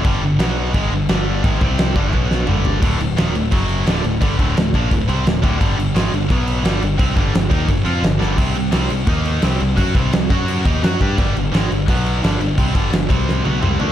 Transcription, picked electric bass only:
X:1
M:4/4
L:1/8
Q:1/4=172
K:none
V:1 name="Picked electric bass" clef=bass
G,,, G,,, B,,,2 ^G,,, =G,,, G,,,2 | ^G,,, C,,2 =G,,, B,,,2 G,,,2 | D,,, D,,, _E,,, D,,, ^F,,,2 D,,, D,,, | G,,, D,,, D,,, _B,,, D,,, C,, D,,, D,,, |
G,,, G,,, ^G,,, =G,,, B,,,2 G,,, G,,, | C,, G,,, G,,, _E,, G,,, F,, G,,, G,,, | C,, C,, C,, C,, _E,,2 C,, C,, | ^F,, C,, C,, F,,2 _E,, F,, G,, |
G,,, G,,, ^G,,, =G,,, B,,,2 G,,, G,,, | C,, G,,, G,,, C,,2 B,,, C,, D,, |]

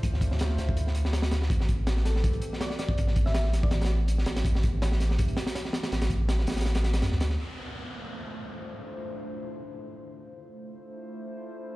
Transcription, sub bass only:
X:1
M:4/4
L:1/16
Q:"Swing 16ths" 1/4=163
K:Dm
V:1 name="Sub bass" clef=bass
D,,6 D,,8 D,,2 | A,,,8 =B,,,2 z6 | A,,,6 A,,,8 A,,,2 | A,,,8 =B,,,2 z6 |
A,,,6 A,,,6 ^F,, D,,3 | z16 | z16 | z16 |]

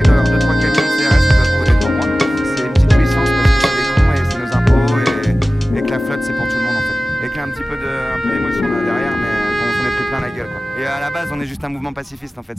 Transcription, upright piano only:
X:1
M:4/4
L:1/8
Q:"Swing 16ths" 1/4=84
K:Bbm
V:1 name="Upright piano"
[A,CDE]3 z2 [A,CDE]2 z | [A,CDF]3 z2 [A,CDF]2 z | [B,,A,CDEF]6- [B,,A,CDEF] [B,,A,CDEA] | [A,,G,B,CEF]8 |]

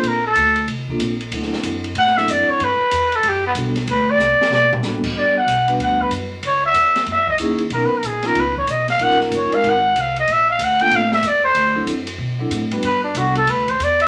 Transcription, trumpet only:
X:1
M:4/4
L:1/8
Q:"Swing" 1/4=188
K:G
V:1 name="Trumpet"
_B A3 z4 | z4 f e d ^c | B3 A G B, z2 | B d3 d G z2 |
d f3 f B z2 | ^c e3 e ^d z2 | (3^A B A _A ^A B ^c ^d =f | _g _B _d =f g2 f _e |
e =f ^f g =f e d c- | c2 z6 | B D F A B c d e |]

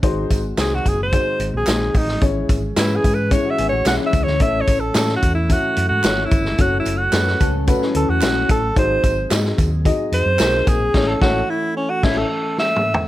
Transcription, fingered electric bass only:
X:1
M:4/4
L:1/16
Q:1/4=110
K:A
V:1 name="Fingered electric bass" clef=bass
G,,,2 G,,,2 ^B,,,2 F,,,3 z G,,, _B,,, B,,,2 A,,,2 | G,,,2 G,,,2 G,,2 G,,3 z G,,, A,,, B,,, z C,, D,, | A,,,2 A,,,2 A,,2 E,,3 z F,, G,, G,,,2 =G,,,2 | F,,,2 F,,,2 F,,2 C,,3 z D,, E,, _B,,,2 A,,,2 |
G,,,2 G,,,2 G,,2 ^D,,3 z =F,, ^F,, B,,,2 _B,,,2 | A,,,2 A,,,2 z4 A,,,2 z6 |]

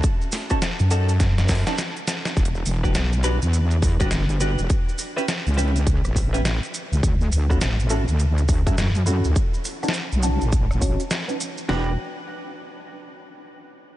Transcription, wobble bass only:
X:1
M:4/4
L:1/16
Q:"Swing 16ths" 1/4=103
K:Edor
V:1 name="Wobble bass" clef=bass
z4 z F,,6 z4 z | E,,,2 E,,,2 B,,,3 E,,4 G,,, G,,,3 E,,, | z4 z C,,4 A,,,4 z2 C,, | D,,2 D,,2 A,,,3 D,,4 F,, F,,3 D,, |
z4 z B,,,2 A,,,4 z4 z | E,,,2 z12 z2 |]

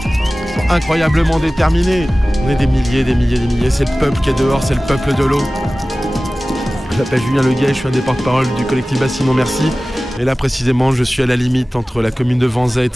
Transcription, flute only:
X:1
M:4/4
L:1/8
Q:"Swing 16ths" 1/4=118
K:Fm
V:1 name="Flute"
b a2 g c' b2 a | a g2 f a g2 f | c' z2 a c' b2 a | c' b2 a c' b2 a |
c' b2 a c' b2 a |]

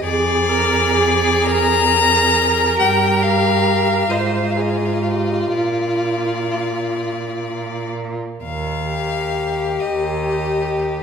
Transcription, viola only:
X:1
M:6/8
L:1/16
Q:3/8=44
K:Bbmix
V:1 name="Viola"
A2 B2 A2 B6- | B6 c2 A2 G2 | F8- F z3 | z6 G6 |]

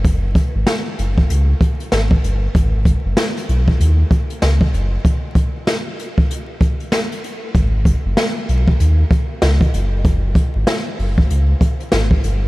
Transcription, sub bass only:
X:1
M:4/4
L:1/16
Q:"Swing 16ths" 1/4=96
K:F#dor
V:1 name="Sub bass" clef=bass
F,,,3 G,,, z2 F,,,2 C,,2 z2 G,,,2 =G,,,2 | G,,,3 F,,, z2 B,,,2 D,,2 z2 C,,2 F,,,2 | z16 | G,,,3 F,,, z2 B,,,2 D,,2 z2 C,,2 F,,,2- |
F,,,3 G,,, z2 F,,,2 C,,2 z2 G,,,2 =G,,,2 |]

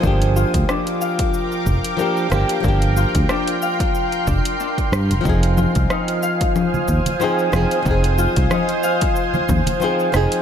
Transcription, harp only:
X:1
M:4/4
L:1/16
Q:"Swing 16ths" 1/4=92
K:Fdor
V:1 name="Harp"
z2 F2 D2 f2 z4 B2 z2 | z2 F2 D2 f2 z2 D2 D2 z2 | z2 F z E2 f2 z4 c2 z2 | z2 F z E2 f2 z4 c2 z2 |]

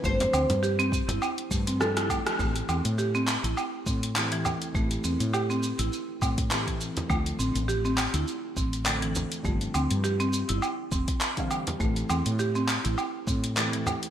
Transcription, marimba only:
X:1
M:4/4
L:1/16
Q:"Swing 16ths" 1/4=102
K:Am
V:1 name="Marimba"
A, z C z G C2 E z2 A, C A E A, z | A, z C z G C2 E z2 C z2 E, z2 | A, z C z G C2 E z2 C z2 E, z2 | A, z C z G C2 E z2 C z2 E, z2 |
A, z C z G C2 E z2 C z2 E, z2 | A, z C z G C2 E z2 C z2 E, z2 |]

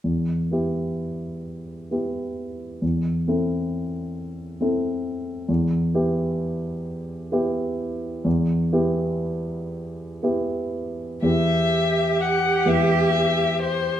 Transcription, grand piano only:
X:1
M:6/8
L:1/8
Q:3/8=43
K:Em
V:1 name="Grand piano"
E,, [B,EG]3 [B,EG]2 | E,, [CEA]3 [CEA]2 | E,, [B,EG]3 [B,EG]2 | E,, [B,EG]3 [B,EG]2 |
[E,,B,EG]3 [E,,B,EG]3 |]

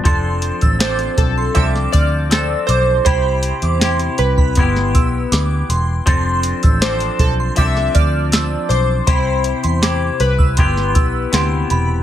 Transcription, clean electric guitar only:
X:1
M:4/4
L:1/8
Q:1/4=80
K:Flyd
V:1 name="Clean electric guitar"
[F,CDA]2 [F,CDA]2 [F,CDA]2 [F,CDA]2 | [C,EG]2 [C,EG]2 [B,EG]4 | [F,CDA]2 [F,CDA]2 [F,CDA]4 | [C,EG]2 [C,EG]2 [B,EG]2 [C,B,EG]2 |]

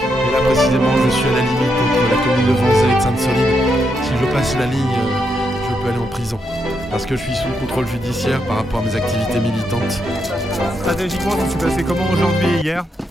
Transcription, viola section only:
X:1
M:6/8
L:1/16
Q:3/8=76
K:G
V:1 name="Viola section"
A,6 A,6 | D6 B,6 | C6 A,6 | B,8- B, z3 |
[K:Em] z2 [G,E]2 [G,E]2 z2 [G,E]2 [G,E]2 | z2 [A,B,]2 [A,B,]2 z2 [A,B,]2 [A,B,]2 | z2 [G,B,]2 [G,B,]2 z2 [G,B,]2 [G,B,]2 | z2 [G,C]2 [G,C]2 z2 [G,C]2 [G,C]2 |]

